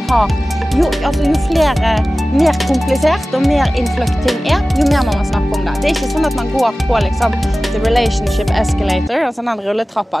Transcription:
Already playing: D3 G3 A#3 D4 G4
0.09 G1 G5, kick, closed hi-hat
0.30 D2 A5, kick
0.50 G5, closed hi-hat
0.62 cross-stick
0.71 G1 G3 A#3 D4 G4, kick, closed hi-hat
0.82 D#5, closed hi-hat
0.92 D5, snare, closed hi-hat
1.13 G1 G3 A#3 D4 G4, kick, closed hi-hat
1.24 F#5, closed hi-hat
1.34 G1 G5, kick, closed hi-hat
1.55 G1 D5, kick, open hi-hat
1.76 D2 F#3 A3 D4 F#4 F#5, kick, closed hi-hat
1.97 D2 G5, kick
2.18 A5, closed hi-hat
2.39 F#3 A3 D4 F#4 F#5, closed hi-hat
2.46 closed hi-hat
2.53 closed hi-hat
2.60 F#5, snare, closed hi-hat
2.67 closed hi-hat
2.74 closed hi-hat
2.81 A5, closed hi-hat
2.88 closed hi-hat
2.95 closed hi-hat
3.02 closed hi-hat
3.23 closed hi-hat
3.44 D2 F#5, kick, closed hi-hat
3.65 D2 G5, kick
3.86 F#5, closed hi-hat
3.97 cross-stick
4.07 D2 F#3 A3 D4 A4, kick, closed hi-hat
4.18 D#5
4.28 D5, snare, closed hi-hat
4.49 D2 F#3 A3 D4 F#4, kick, closed hi-hat
4.60 F#5
4.70 D2 F#5, kick, closed hi-hat
4.76 closed hi-hat
4.81 closed hi-hat
4.86 closed hi-hat
4.91 D2 D5, kick, open hi-hat
5.12 G1 G3 A#3 D4 G4 G5, kick, closed hi-hat
5.33 G1 A5, kick
5.54 A#5, closed hi-hat
5.74 G3 A#3 D4 G4 G5, closed hi-hat
5.82 closed hi-hat
5.89 closed hi-hat
5.96 G5, snare, closed hi-hat
6.03 closed hi-hat
6.10 closed hi-hat
6.17 A5, closed hi-hat
6.24 closed hi-hat
6.31 closed hi-hat
6.38 closed hi-hat
6.59 closed hi-hat
6.80 G1 G5, kick, closed hi-hat
7.01 D2 A5, kick
7.21 G5, closed hi-hat
7.33 cross-stick
7.42 G1 G3 A#3 D4 G4, kick, closed hi-hat
7.54 D#5, closed hi-hat
7.64 D5, snare, closed hi-hat
7.84 G1 G3 A#3 D4 G4, kick, closed hi-hat
7.96 F#5, closed hi-hat
8.05 G1 G5, kick, closed hi-hat
8.27 G1 D5, kick, open hi-hat
8.47 D2 D3 F#3 A3 D4 F#4 F#5, kick, closed hi-hat
8.68 D2 G5, kick
8.90 A5, closed hi-hat

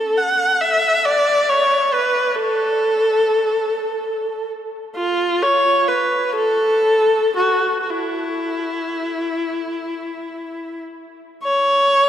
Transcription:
Already playing: A4
0.18 F#5
0.61 E5
1.05 D5
1.50 C#5
1.93 B4
2.35 A4
4.96 F4
5.42 C#5
5.88 B4
6.36 A4
7.37 F#4
7.82 F#4
7.90 E4
11.43 C#5

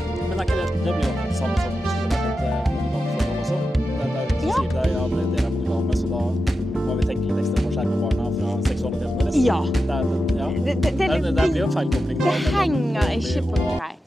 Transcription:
Already playing: D#1 A#3 D4 F4 A4 A#4 C5 D5 F5
0.06 closed hi-hat, high conga
0.13 F4
0.21 E1, open hi-hat, low conga
0.35 closed hi-hat
0.47 F1 A3 C4 G4 A4 C5 D5, kick, closed hi-hat
0.62 F1, closed hi-hat, muted conga
0.67 C5
0.75 F2 E3 G3 A3, open hi-hat
0.87 D4 D5 F5, closed hi-hat
1.01 C2 C4 C5, kick, snare, clap, closed hi-hat, muted conga, high conga
1.17 A3 A4, closed hi-hat
1.30 F2, open hi-hat, low conga
1.44 G3 G4, closed hi-hat
1.57 F1 F3 F4, kick, closed hi-hat, muted conga, high conga
1.71 closed hi-hat, muted conga
1.84 F2 G3 G4, open hi-hat, high conga
1.98 closed hi-hat
2.11 C2 A3 A4 F5, kick, snare, clap, closed hi-hat
2.24 E5, closed hi-hat, muted conga, high conga
2.38 C#2 F5, open hi-hat, low conga
2.52 A5, closed hi-hat
2.64 D2 F3 G3 A3 C4 E4 G4 C5 G5, kick, closed hi-hat, muted conga
2.78 D2 F5, closed hi-hat, muted conga
2.93 D3, open hi-hat
3.06 D5, snare, closed hi-hat
3.19 A1 D5, kick, snare, clap, closed hi-hat, muted conga, high conga
3.34 D5, closed hi-hat, muted conga
3.47 D3 C5, open hi-hat, low conga
3.61 A4, closed hi-hat, low conga
3.75 C2 E3 A3 A#3 D4 A4 D5, kick, high tom, muted conga, high conga
3.89 C5
4.02 C3, mid tom, high conga
4.16 D5
4.30 D#1 A#4, kick, mid tom, muted conga
4.43 mid tom, high conga
4.57 E1, floor tom, low conga
4.70 floor tom
4.84 F1 G3 C4 E4 F4 A4, kick, crash, muted conga
4.97 F1, closed hi-hat
5.10 F2 G3 C4 E4 F4 A4, open hi-hat
5.24 closed hi-hat
5.37 C2, kick, snare, clap, closed hi-hat, muted conga, high conga
5.52 closed hi-hat, muted conga
5.65 F2 G3 C4 E4 F4 A4, open hi-hat, low conga
5.79 closed hi-hat
5.92 F1, kick, closed hi-hat, muted conga, high conga
6.06 closed hi-hat
6.19 F2, open hi-hat, high conga
6.34 closed hi-hat
6.47 F#1, kick, snare, clap, closed hi-hat, muted conga
6.59 closed hi-hat, muted conga, high conga
6.73 G1 G3 A#3 D4 F4 A4, open hi-hat, low conga
6.89 closed hi-hat
7.01 kick, closed hi-hat, muted conga
7.15 G1, closed hi-hat, muted conga
7.29 G2 G3 A#3 D4 F4 A4, open hi-hat
7.43 snare, closed hi-hat
7.55 D2, kick, snare, clap, closed hi-hat, muted conga, high conga
7.71 closed hi-hat, muted conga
7.83 G2 G3 A#3 D4 F4 A4, open hi-hat, low conga
7.99 closed hi-hat
8.11 G1, kick, closed hi-hat, high conga
8.25 closed hi-hat
8.38 G2, open hi-hat, high conga
8.52 closed hi-hat
8.65 D#1, kick, snare, clap, closed hi-hat
8.77 A#4, closed hi-hat, high conga
8.92 E1 D5, open hi-hat, low conga
9.06 F5, closed hi-hat
9.18 F1 G3 C4 E4 F4 A4, kick, closed hi-hat
9.33 F1, closed hi-hat, muted conga
9.46 F2 G3 C4 E4 F4 A4, open hi-hat
9.61 closed hi-hat
9.73 C2, kick, snare, clap, closed hi-hat, high conga
9.88 closed hi-hat, muted conga
10.01 F2 G3 C4 E4 F4 A4, open hi-hat, low conga
10.16 closed hi-hat
10.28 F1, kick, closed hi-hat, muted conga, high conga
10.42 closed hi-hat, muted conga
10.56 F2, open hi-hat, high conga
10.70 closed hi-hat
10.83 C2, kick, snare, clap, closed hi-hat, muted conga
10.96 closed hi-hat, muted conga, high conga
11.11 C#2, open hi-hat, low conga
11.25 closed hi-hat
11.38 D2 F3 A3 C4 D4 E4 G4 C5, kick, closed hi-hat
11.51 D2, closed hi-hat, muted conga
11.65 D3 F3 C4 D4 E4 G4, open hi-hat
11.79 closed hi-hat
11.91 A1, kick, snare, clap, closed hi-hat, muted conga, high conga
12.06 closed hi-hat, muted conga
12.19 D3 F3 A3 C4 D4 E4 G4 C5, open hi-hat, low conga
12.34 closed hi-hat
12.46 D2, kick, closed hi-hat, muted conga, high conga
12.60 closed hi-hat, muted conga
12.74 D3, open hi-hat, high conga
12.88 closed hi-hat
13.01 D#2, kick, snare, clap, closed hi-hat, muted conga
13.15 closed hi-hat, muted conga, high conga
13.29 E2, open hi-hat, low conga
13.42 closed hi-hat
13.56 F1 F3 A3 C4 E4 F4 G4 F5, kick, closed hi-hat, muted conga
13.70 F1, closed hi-hat

